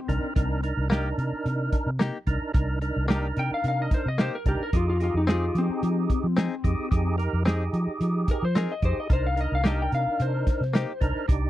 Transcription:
Already playing: electric slide guitar C4
0.08 fingered electric bass C2, tonewheel organ D4 D#4 A#4, kick, closed hi-hat
0.36 fingered electric bass C2, tonewheel organ D4 D#4 A#4, kick, closed hi-hat
0.63 tonewheel organ D4 D#4 A#4, closed hi-hat
0.77 fingered electric bass C2
0.90 clean electric guitar A#3 D#4 G4, tonewheel organ D4 D#4 A#4, snare, closed hi-hat
1.18 fingered electric bass C3, closed hi-hat
1.32 muted fingered electric bass stroke
1.45 fingered electric bass C3, closed hi-hat
1.72 kick, closed hi-hat
1.86 fingered electric bass C3
1.99 clean electric guitar A#3 D#4 G4, snare, closed hi-hat
2.27 fingered electric bass C2, tonewheel organ D4 D#4 A#4, kick, closed hi-hat
2.54 fingered electric bass C2, tonewheel organ D4 D#4 A#4, kick, closed hi-hat
2.81 tonewheel organ D4 D#4 A#4, closed hi-hat
2.96 fingered electric bass C2
3.08 clean electric guitar A#3 D#4 G4, tonewheel organ D4 D#4 A#4, snare, closed hi-hat
3.36 fingered electric bass C3, electric slide guitar G5, closed hi-hat
3.51 electric slide guitar F5, muted fingered electric bass stroke
3.64 fingered electric bass C3, closed hi-hat
3.68 electric slide guitar F5
3.82 electric slide guitar D#5
3.91 electric slide guitar C5, kick, snare, closed hi-hat
4.06 fingered electric bass C3, electric slide guitar D#5
4.18 clean electric guitar A#3 D#4 G4, electric slide guitar C5, snare, closed hi-hat
4.35 electric slide guitar A#4
4.46 fingered electric bass C2, tonewheel organ D4 D#4 A#4, electric slide guitar G4, kick, closed hi-hat
4.60 electric slide guitar A#4, muted fingered electric bass stroke
4.73 fingered electric bass F2, tonewheel organ D#4 G4 G#4, electric slide guitar F4, kick, closed hi-hat
4.90 electric slide guitar F4
5.00 tonewheel organ D#4 G4 G#4, electric slide guitar F4, closed hi-hat
5.14 fingered electric bass F2, electric slide guitar D#4
5.27 clean electric guitar C4 D#4 G#4, tonewheel organ D#4 G4 G#4, electric slide guitar F4, snare, closed hi-hat
5.55 fingered electric bass F3, electric slide guitar C4, closed hi-hat
5.69 muted fingered electric bass stroke
5.83 fingered electric bass F3, closed hi-hat
6.10 muted fingered electric bass stroke, kick, closed hi-hat
6.24 fingered electric bass F3
6.37 clean electric guitar C4 D#4 G#4, snare, closed hi-hat
6.64 fingered electric bass F2, tonewheel organ D#4 G4 G#4, kick, closed hi-hat
6.79 muted fingered electric bass stroke
6.91 fingered electric bass F2, tonewheel organ D#4 G4 G#4, kick, closed hi-hat
7.18 tonewheel organ D#4 G4 A#4, closed hi-hat
7.33 fingered electric bass F2
7.45 clean electric guitar C4 D#4 G#4, tonewheel organ D#4 G4 G#4, snare, closed hi-hat
7.73 fingered electric bass F3, closed hi-hat
7.87 muted fingered electric bass stroke
8.00 fingered electric bass F3, closed hi-hat
8.28 electric slide guitar A#4, muted fingered electric bass stroke, kick, closed hi-hat
8.42 fingered electric bass F3, electric slide guitar C5
8.55 clean electric guitar C4 D#4 G#4, electric slide guitar A#4, snare, closed hi-hat
8.72 electric slide guitar D#5
8.82 fingered electric bass F2, tonewheel organ D#4 G4 G#4, electric slide guitar C5, kick, closed hi-hat
8.97 electric slide guitar D#5, muted fingered electric bass stroke
9.09 fingered electric bass C2, tonewheel organ D4 D#4 A#4, electric slide guitar C5, kick, closed hi-hat
9.26 electric slide guitar F5
9.36 tonewheel organ D4 D#4 A#4, closed hi-hat
9.41 electric slide guitar D#5
9.52 fingered electric bass C2, electric slide guitar F5
9.63 clean electric guitar A#3 D#4 G4, tonewheel organ D4 D#4 A#4, snare, closed hi-hat
9.67 electric slide guitar D#5
9.82 electric slide guitar G5
9.92 fingered electric bass C3, electric slide guitar F5, closed hi-hat
10.07 muted fingered electric bass stroke
10.20 fingered electric bass C3, electric slide guitar C5, closed hi-hat
10.47 kick, snare, closed hi-hat
10.61 fingered electric bass C3, snare
10.73 clean electric guitar A#3 D#4 G4, snare, closed hi-hat
11.00 fingered electric bass C2, tonewheel organ D4 D#4 A#4, kick, closed hi-hat
11.28 fingered electric bass C2, tonewheel organ D4 D#4 G4, kick, closed hi-hat

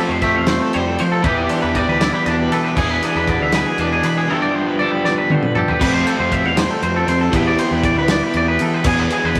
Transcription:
Already playing: clean electric guitar F3 G3 G4, overdriven electric guitar F3 A3 C4 F4
0.09 fingered electric bass F2, clean electric guitar C5
0.22 clean electric guitar A3 G4 E5, kick, ride
0.36 fingered electric bass E2, clean electric guitar A4 F5
0.47 clean electric guitar A3 C5, snare, ride
0.61 clean electric guitar A4
0.73 fingered electric bass F2, clean electric guitar G3 C5, ride
0.86 clean electric guitar A4
0.98 clean electric guitar F3 C5, fingered electric bass F3, ride
1.12 clean electric guitar A4
1.22 fingered electric bass E2, overdriven electric guitar E3 B3 E4 G4, clean electric guitar E3 B4, kick, ride
1.26 clean electric guitar G4
1.37 clean electric guitar D5
1.49 clean electric guitar D4 C5, ride
1.62 fingered electric bass E2, clean electric guitar B4
1.75 clean electric guitar G3 D5, kick, ride
1.88 fingered electric bass D2, clean electric guitar B4
2.00 clean electric guitar E4 D5, snare, ride
2.14 clean electric guitar G4 B4
2.26 fingered electric bass E2, clean electric guitar B2 D4 D5, ride
2.39 clean electric guitar B4
2.51 fingered electric bass E3, clean electric guitar A4 B4, ride
2.64 clean electric guitar B4
2.76 fingered electric bass E2, overdriven electric guitar E3 B3 D4 G#4, clean electric guitar E3 G#4, kick, crash
2.90 clean electric guitar B4
3.03 clean electric guitar D4 G#4, ride
3.15 fingered electric bass E2, clean electric guitar B4
3.28 clean electric guitar B3 B4 D5, kick, ride
3.41 fingered electric bass D2, clean electric guitar E5
3.52 clean electric guitar G#4 B4, snare, ride
3.67 clean electric guitar G#4
3.78 fingered electric bass E2, clean electric guitar B2 D4 B4, ride
3.93 clean electric guitar G#4
4.03 fingered electric bass E3, clean electric guitar B4, ride
4.18 clean electric guitar G#4
4.28 overdriven electric guitar G2 D3 F3 B3 D4 G4, clean electric guitar G2 E4 A4
4.42 clean electric guitar D5
4.55 clean electric guitar C5
4.67 clean electric guitar B4
4.79 clean electric guitar G3 A4 D5
4.92 clean electric guitar B4
5.05 clean electric guitar D5, snare
5.18 clean electric guitar B4
5.30 clean electric guitar D3 C5, high tom
5.43 clean electric guitar B4, mid tom
5.55 clean electric guitar G4 A4, mid tom
5.68 clean electric guitar B4, floor tom
5.80 fingered electric bass F2, overdriven electric guitar F3 A3 C4 F4, clean electric guitar B4, kick, crash
5.94 clean electric guitar C5
6.07 clean electric guitar A4, ride
6.19 fingered electric bass F2, clean electric guitar C5
6.32 clean electric guitar E5, kick, ride
6.45 fingered electric bass E2, clean electric guitar F5
6.57 clean electric guitar C5, snare, ride
6.71 clean electric guitar A4
6.82 fingered electric bass F2, clean electric guitar C5, ride
6.96 clean electric guitar A4
7.08 fingered electric bass F2, clean electric guitar C5, ride
7.21 clean electric guitar A4
7.32 fingered electric bass E2, overdriven electric guitar E3 B3 E4 G4, clean electric guitar B4, kick, ride
7.47 clean electric guitar D5
7.58 clean electric guitar C5, ride
7.71 fingered electric bass E2, clean electric guitar B4
7.84 clean electric guitar D5, kick, ride
7.98 fingered electric bass D2, clean electric guitar B4
8.08 clean electric guitar D5, snare, ride
8.24 clean electric guitar B4
8.34 fingered electric bass E2, clean electric guitar D5, ride
8.48 clean electric guitar B4
8.59 fingered electric bass E3, clean electric guitar A4, ride
8.74 clean electric guitar B4
8.84 fingered electric bass E2, overdriven electric guitar E3 B3 D4 G#4, clean electric guitar G#4, kick, crash
8.99 clean electric guitar B4
9.10 clean electric guitar G#4, ride
9.24 fingered electric bass E2, clean electric guitar B4
9.35 kick, ride

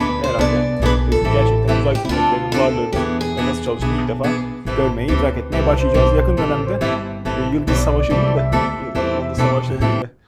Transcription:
Already playing: upright bass D2, steel-string acoustic guitar B4
0.24 steel-string acoustic guitar C5
0.37 upright bass C2, steel-string acoustic guitar E3 B3 D4 G#4 D5
0.80 upright bass B1, steel-string acoustic guitar E3 B3 D4 G#4
0.86 steel-string acoustic guitar B4
1.12 steel-string acoustic guitar A4
1.22 upright bass A1, steel-string acoustic guitar E3 G3 C4 E4 A4
1.68 steel-string acoustic guitar E3 G3 C4 E4 A4
1.95 steel-string acoustic guitar G4
2.05 upright bass D2, steel-string acoustic guitar E4
2.09 steel-string acoustic guitar D3 F3 C4 D4 F4 A4
2.52 steel-string acoustic guitar D3 F3 C4 D4 A4
2.93 upright bass E2, steel-string acoustic guitar E3 B3 D4 G4 G#4
3.21 steel-string acoustic guitar G#4
3.37 steel-string acoustic guitar E3 B3 D4 G#4
3.79 upright bass B1, steel-string acoustic guitar E3 B3 D4 G#4
4.23 steel-string acoustic guitar E3 B3 D4 G#4
4.65 upright bass A1, steel-string acoustic guitar E3 G3 C4 E4 A4
5.08 upright bass D2, steel-string acoustic guitar E3 G3 C4 E4 A4, clarinet B4
5.52 upright bass C2, steel-string acoustic guitar E3 G3 C4 E4 A4
5.80 clarinet C5
5.94 upright bass B1, steel-string acoustic guitar E3 G3 C4 E4 A4
6.37 upright bass A1, steel-string acoustic guitar E3 G3 C4 E4 A4, clarinet A4
6.67 clarinet C5
6.81 upright bass G1, steel-string acoustic guitar E3 G3 C4 E4 A4
7.25 upright bass A1, steel-string acoustic guitar E3 G3 C4 E4 A4
7.67 upright bass B1, steel-string acoustic guitar E3 G3 C4 E4 A4, clarinet D5
8.09 upright bass C2, steel-string acoustic guitar E3 G3 C4 E4 A4
8.37 clarinet E5
8.52 upright bass D2, steel-string acoustic guitar E3 G3 C4 E4 A4
8.80 muted upright bass stroke
8.95 upright bass E2, steel-string acoustic guitar E3 G3 C4 E4 A4, clarinet C5
9.22 clarinet E5
9.37 upright bass B2, steel-string acoustic guitar E3 G3 C4 E4 A4
9.79 upright bass A2, steel-string acoustic guitar E3 G3 C4 E4 A4

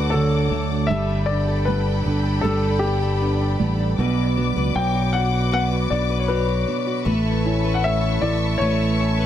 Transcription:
Already playing: fingered electric bass D2, felt piano D3 A3 F#4, nylon-string guitar D3 F#3 A3 D4 F#4, string section A4 D5 F#5 D6, grand piano B4
0.10 felt piano D3, nylon-string guitar F#3, grand piano A4
0.33 nylon-string guitar D4
0.51 fingered electric bass D2, nylon-string guitar A3, felt piano A3
0.72 nylon-string guitar D4
0.87 fingered electric bass G1, felt piano G3, nylon-string guitar G3, string section A4 G5 B5, grand piano E5
0.91 nylon-string guitar A4
1.10 nylon-string guitar D4
1.26 nylon-string guitar B3, felt piano D4, grand piano D5
1.48 nylon-string guitar A4
1.65 felt piano G3, nylon-string guitar B3, grand piano B4
1.87 nylon-string guitar D4
2.06 fingered electric bass G1, nylon-string guitar B3, felt piano D4
2.25 nylon-string guitar D4
2.41 fingered electric bass G1, felt piano G3, nylon-string guitar G3 A4, grand piano A4
2.64 nylon-string guitar D4
2.79 grand piano G4
2.84 nylon-string guitar B3
3.03 nylon-string guitar A4
3.21 nylon-string guitar B3, felt piano D4
3.41 nylon-string guitar D4
3.59 fingered electric bass A1, felt piano G3, nylon-string guitar B3
3.80 nylon-string guitar D4
3.98 fingered electric bass B1, nylon-string guitar B2 B4, felt piano B3, string section B4 D6
4.18 nylon-string guitar F#4
4.37 felt piano F#3, nylon-string guitar D4
4.56 fingered electric bass C#2, nylon-string guitar B4
4.75 fingered electric bass B1, nylon-string guitar F#3, felt piano B3, grand piano G5
4.95 nylon-string guitar F#4
5.13 nylon-string guitar D4, felt piano F#4, grand piano F#5
5.33 nylon-string guitar F#4
5.52 nylon-string guitar B2 B4, felt piano B3, grand piano F#5
5.72 nylon-string guitar F#4
5.90 fingered electric bass B1, nylon-string guitar D4, grand piano D5
6.10 nylon-string guitar B4
6.20 grand piano C#5
6.28 nylon-string guitar F#3, felt piano F#4, grand piano B4
6.48 nylon-string guitar F#4
6.67 felt piano B3, nylon-string guitar D4
6.87 nylon-string guitar F#4
7.05 fingered electric bass A1, nylon-string guitar A3 B4, felt piano A3, string section E5 A5 C#6
7.25 nylon-string guitar E4
7.45 nylon-string guitar C#4, felt piano E4
7.64 nylon-string guitar B4
7.74 grand piano F#5
7.83 felt piano A3, nylon-string guitar C#4, grand piano E5
8.03 nylon-string guitar E4
8.21 fingered electric bass A1, felt piano E4, grand piano D5
8.42 nylon-string guitar E4
8.58 fingered electric bass A1, felt piano A3, nylon-string guitar A3, grand piano C#5
8.62 nylon-string guitar B4
8.80 nylon-string guitar E4
8.99 nylon-string guitar C#4
9.19 nylon-string guitar B4

